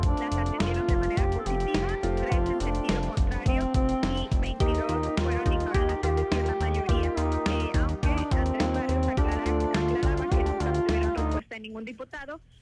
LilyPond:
<<
  \new Staff \with { instrumentName = "Duduk" } { \time 4/4 \key f \mixolydian \tempo 4 = 105 d'4 f'4 g'16. a'32 g'4. | f'8 d'4 r8 c'8 c'4 r8 | ees'4 f'4 g'8 g'4. | f'8 ees'4 r8 d'8 c'4. |
d'4 f'4 g'8 f'4 ees'8 | }
  \new Staff \with { instrumentName = "Synth arpeggio sound" } { \time 4/4 \key f \mixolydian r1 | r1 | g'8 f'8 f'8 ees'8 g'16 ees'16 f'8 f'8 r8 | g'8 f'8 f'8 ees'8 g'16 ees'16 f'8 f'8 r8 |
g'8 f'8 f'8 d'8 f'16 d'16 f'8 f'8 r8 | }
  \new Staff \with { instrumentName = "Grand piano" } { \time 4/4 \key f \mixolydian <a c' f'>2.~ <a c' f'>8 <a c' f'>8~ | <a c' f'>2.~ <a c' f'>8 r8 | <bes ees' g'>1 | <bes ees' g'>1 |
<a d' f'>1 | }
  \new Staff \with { instrumentName = "Analog synth bass" } { \clef bass \time 4/4 \key f \mixolydian f,,8 f,,8 f,,8 f,,8 f,,8 f,,8 f,,8 f,,8 | f,,8 f,,8 f,,8 f,,8 f,,8 f,,8 f,,8 f,,8 | ees,8 ees,8 ees,8 ees,8 ees,8 ees,8 ees,8 ees,8 | ees,8 ees,8 ees,8 ees,8 ees,8 ees,8 ees,8 ees,8 |
d,8 d,8 d,8 d,8 d,8 d,8 d,8 d,8 | }
  \new DrumStaff \with { instrumentName = "Drums" } \drummode { \time 4/4 <hh bd>16 hh16 hh16 hh16 <hh sn>16 hh16 <hh bd>16 hh16 <hh bd>16 hh16 hh16 hh16 <hh sn>16 hh16 hh16 hh16 | <hh bd>16 hh16 hh16 hh16 <hh sn>16 hh16 <hh bd>16 hh16 <hh bd>16 hh16 <hh bd>16 hh16 <hh sn>16 hh16 <hh bd>16 hh16 | <hh bd>16 hh16 hh16 hh16 <hh sn>16 hh16 <hh bd>16 hh16 <hh bd>16 hh16 hh16 hh16 <hh sn>16 hh16 hh16 hh16 | <hh bd>16 hh16 hh16 hh16 <hh sn>16 hh16 <hh bd>16 hh16 <hh bd>16 hh16 <hh bd>16 hh16 <hh sn>16 hh16 hh16 hh16 |
<hh bd>16 hh16 hh16 hh16 <hh sn>16 hh16 <hh bd>16 hh16 <hh bd>16 hh16 hh16 hh16 <hh sn>16 hh16 hh16 hh16 | }
>>